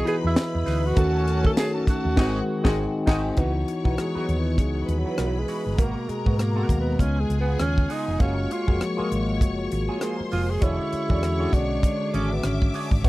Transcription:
Already playing: E3 B3 F#4 G#4 D#5
0.05 E3 B3 D#4 G#4 B4 D#5 B5, closed hi-hat
0.23 E2 E4, muted clean electric guitar stroke
0.36 muted clean electric guitar stroke, snare, closed hi-hat, tambourine
0.54 E2, muted clean electric guitar stroke
0.66 D2 D#4 G#4 B4, snare, open hi-hat
0.84 F#4, muted clean electric guitar stroke
0.95 D#2 A2 D#3 F#3 A3 C#4 F#4 A4 A5, kick, closed hi-hat
1.28 closed hi-hat
1.43 D#3 A3 C#4 F#4 A4, muted clean electric guitar stroke, kick
1.57 G#4, muted clean electric guitar stroke, snare, closed hi-hat, tambourine
1.74 C#4 F#4 A4
1.87 F#4, muted clean electric guitar stroke, muted fingered electric bass stroke, kick, closed hi-hat
2.04 D#2, muted clean electric guitar stroke
2.16 G#1 C3 D#3 G#3 C4 D#4 F#4 G#4 F#5, kick, snare, crash
2.63 G#1 C3 D#3 G#3 C4 D#4 F#4 G#4 F#5, kick, snare
3.06 G#1 C3 D#3 G#3 C4 D#4 F#4 G#4 F#5, kick, snare, crash
3.36 C#2 E3 B3 D#4 E4 F#4 B4 C#5 C#6, kick, closed hi-hat
3.55 muted clean electric guitar stroke
3.68 muted clean electric guitar stroke, closed hi-hat
3.84 B1 E3 B3 D#4 E4 F#4 B4, kick
3.97 G#3, muted clean electric guitar stroke, cross-stick, closed hi-hat
4.14 B3 D#4 E4 F#4 G#4 B4, muted fingered electric bass stroke
4.18 F#3
4.29 D#2, closed hi-hat
4.39 E3
4.45 muted clean electric guitar stroke
4.58 C#2 G#3, muted clean electric guitar stroke, kick, closed hi-hat
4.75 muted clean electric guitar stroke
4.88 D#2 B4 B5, closed hi-hat
4.99 F#3
5.05 E4 F#4 B4
5.17 B1 E4 F#4 B4, cross-stick, closed hi-hat
5.35 muted clean electric guitar stroke
5.39 G#3
5.48 E4 F#4 B4, cross-stick, open hi-hat
5.65 G1, muted clean electric guitar stroke
5.77 G#1 B2 G#3 A#3 B3 F#4 A#4 A#5, kick, closed hi-hat
5.96 muted clean electric guitar stroke
6.08 G#3, muted clean electric guitar stroke, muted fingered electric bass stroke, closed hi-hat
6.25 G#2 B2 G#3 A#3 B3 F#4 B4, kick
6.38 A#3, muted clean electric guitar stroke, cross-stick, closed hi-hat
6.55 B2 G#3 A#3 B3 F#4 A#4
6.69 D#2, muted clean electric guitar stroke, kick, closed hi-hat
6.80 B3
6.86 muted clean electric guitar stroke
6.99 C#2 C#3 G#3 B3 C#4 F4 G#4 G#5, muted clean electric guitar stroke, kick, closed hi-hat
7.16 G#3, muted clean electric guitar stroke
7.30 C#2, closed hi-hat
7.41 B3
7.46 B3 F4 G#4
7.59 D#2 C#4, cross-stick, closed hi-hat
7.76 muted clean electric guitar stroke, kick
7.89 B3 D#4 F4 G#4, cross-stick, open hi-hat
8.07 F1, muted clean electric guitar stroke
8.19 F#1 G#3 A#3 C#4 F4 F#4 G#4 C#5 C#6, kick, closed hi-hat
8.37 muted clean electric guitar stroke
8.50 F4, muted clean electric guitar stroke, closed hi-hat
8.67 F1 F3 G#3 A#3 F4 F#4 G#4, kick
8.80 muted clean electric guitar stroke, cross-stick, closed hi-hat
8.97 G#3 A#3 F4 F#4 G#4, muted fingered electric bass stroke
9.12 G#1, closed hi-hat
9.29 muted clean electric guitar stroke
9.41 F#1, muted clean electric guitar stroke, kick, closed hi-hat
9.59 muted clean electric guitar stroke
9.72 G#1, closed hi-hat
9.89 A#3 F4 G#4
10.01 A#3 F4 G#4 C5 C6, cross-stick, closed hi-hat
10.19 muted clean electric guitar stroke, muted fingered electric bass stroke
10.32 F1 A#3 F4 G#4, cross-stick, open hi-hat
10.49 G#4, muted clean electric guitar stroke
10.60 E1 D3 G#3 C#4 D4 E4 F#4 G#4 C#5 C#6, kick, closed hi-hat
10.80 muted clean electric guitar stroke
10.93 muted clean electric guitar stroke, muted fingered electric bass stroke, closed hi-hat
11.08 E2 D3 G#3 C#4 D4 F#4 G#4 D5, kick
11.23 cross-stick, closed hi-hat
11.38 D3 G#3 D4 F#4 G#4 C#5
11.53 B1 D4, kick, closed hi-hat
11.70 muted clean electric guitar stroke
11.83 kick, closed hi-hat
12.01 muted clean electric guitar stroke
12.13 G#1 C#4 D4 G#4 C#5 E5 D6, closed hi-hat
12.31 B3, muted clean electric guitar stroke
12.43 G#1 C#4, cross-stick, closed hi-hat
12.62 muted clean electric guitar stroke, kick
12.74 D4 G#4 C#5, cross-stick, open hi-hat
12.91 G#1, muted clean electric guitar stroke, kick
13.03 A1 C#3 A3 B3 C#4 F#4 B4 C#5 C#6, kick, closed hi-hat

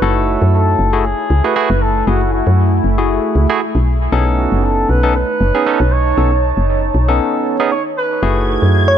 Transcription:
Already playing: B4 C#5
0.02 F#1 A3 E4 F#4 A4
0.39 F#2 A3
0.54 A4
0.75 G#5
0.79 F#1
0.93 A3 E4 F#4 G#4
1.05 G#4
1.30 C#2
1.44 A3 E4 F#4 G#4 B4
1.56 A3 E4 F#4 G#4
1.70 F#1
1.82 A4
2.07 F#1 A3 E4 F#4 G#4
2.33 F#4
2.47 F#2
2.84 F#1
2.98 A3 E4 F#4 G#4
3.35 C#2
3.49 A3 E4 F#4 G#4
3.75 B1
3.87 D#4
4.04 C#5
4.12 B1 B3 C#4 D#4 G#4 A4
4.38 F#4
4.51 F#1 A5
4.64 A4
4.89 B1 B4
5.03 B3 C#4 D#4 A4
5.15 B4
5.41 F#1
5.55 B3 C#4 D#4 G#4
5.66 B3 C#4 D#4 A4
5.80 B1
5.92 C#5
6.18 B1 B3 C#4 D#4 A4
6.57 F#1
6.95 B1
7.08 B3 C#4 D#4 A4
7.60 B3 C#4 D#4 G#4
7.71 C#5
7.97 B4
8.23 F#1 A3 E4 F#4 G#4 G#6
8.37 G#5
8.61 F#2 A4
8.88 C#5

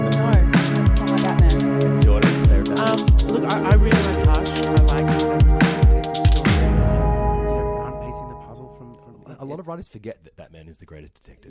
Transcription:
Already playing: C#3 G#3 C#4 E4 C#5 E5 B5 C#6
0.01 G#4
0.12 closed hi-hat, shaker
0.33 kick, closed hi-hat
0.54 snare, closed hi-hat
0.65 shaker
0.76 closed hi-hat
0.86 kick
0.97 closed hi-hat
1.07 shaker
1.18 closed hi-hat, open hi-hat
1.25 closed hi-hat
1.29 closed hi-hat
1.39 kick, closed hi-hat
1.50 shaker
1.60 closed hi-hat
1.81 closed hi-hat
2.02 kick, closed hi-hat
2.23 snare, closed hi-hat
2.45 kick, closed hi-hat
2.66 closed hi-hat
2.77 shaker
2.87 closed hi-hat, open hi-hat
2.94 closed hi-hat
2.98 closed hi-hat, shaker
3.08 D#2 D#3 D#4 G4 A#4, kick, closed hi-hat
3.19 shaker
3.29 closed hi-hat
3.50 A#4, closed hi-hat, shaker
3.68 F5, kick, closed hi-hat
3.92 snare, closed hi-hat
4.03 shaker
4.14 G5, closed hi-hat
4.24 kick
4.35 closed hi-hat
4.46 shaker
4.56 closed hi-hat, open hi-hat
4.63 closed hi-hat
4.67 closed hi-hat
4.77 kick, closed hi-hat
4.88 shaker
4.98 closed hi-hat
5.09 snare
5.19 closed hi-hat, shaker
5.40 kick, closed hi-hat
5.62 snare, closed hi-hat
5.83 kick, closed hi-hat
6.04 closed hi-hat
6.15 shaker
6.25 kick, closed hi-hat, open hi-hat
6.32 closed hi-hat
6.36 closed hi-hat, shaker
6.46 G#3 G#4 B4 D#5, snare, open hi-hat, impact
6.52 D#5
6.59 G#5
6.65 B5

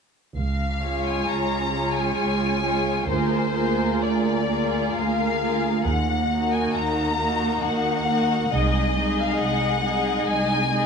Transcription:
0.36 C#2 F5
0.83 G#3 F4 G#4 C#5
1.07 G#5
1.29 C#2 A#5
1.72 G#3 F4 G#4 C#5
1.96 G#5
2.19 C#2
2.62 G#3 F4 G#4 C#5
3.08 D2 A#3 F4 G#4 A#4 C5
3.53 A#3 F4 G#4 A#4
4.02 D2 D5
4.48 A#3 F4 G#4 A#4
4.94 D2 F5
5.40 A#3 F4 G#4 A#4
5.86 D#2 F#5
6.30 A#3 D#4 F#4 A#4
6.52 G#5
6.73 D#2 A#5
7.18 A#3 D#4 F#4 A#4
7.63 D#2 F#5
8.08 A#3 D#4 F#4 A#4
8.53 C2 G#3 D#4 G#4 D#5
8.97 G#3 D#4 G#4 D#5
9.21 F5
9.40 C2 F#5
9.84 G#3 D#4 G#4 D#5
10.27 C2 G#5
10.72 G#3 D#4 G#4 D#5

